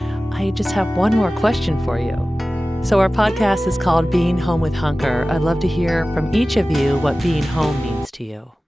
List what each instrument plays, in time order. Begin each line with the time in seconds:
Already playing: tine electric piano D2 A2 D4 E4 F#4, nylon-string guitar E4
0.65 tine electric piano D4 E4 F#5, nylon-string guitar F#4
1.12 nylon-string guitar G4
1.52 fingered electric bass E1, tine electric piano B2 B3 E4 G4
2.18 fingered electric bass E1
2.39 tine electric piano B3 E4 A4
2.53 nylon-string guitar F#4
2.83 fingered electric bass B1
3.26 tine electric piano B3 E4 F#4, nylon-string guitar B4
3.71 fingered electric bass B1
4.13 tine electric piano B3 E4 G4
4.57 fingered electric bass F#1
5.00 tine electric piano G2 D3 B3 E4 G4, nylon-string guitar A4
5.67 fingered electric bass G1
5.88 tine electric piano B3 E4 F#5
6.32 fingered electric bass D2, nylon-string guitar G4
6.74 tine electric piano B3 E4 F#5, snare
7.18 fingered electric bass B1, snare
7.41 snare
7.61 tine electric piano B3 E4 G4, nylon-string guitar G4, snare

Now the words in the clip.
I just have one more question for you. So our podcast is called Being Home with Hunker. I'd love to hear from each of you what being home means to you.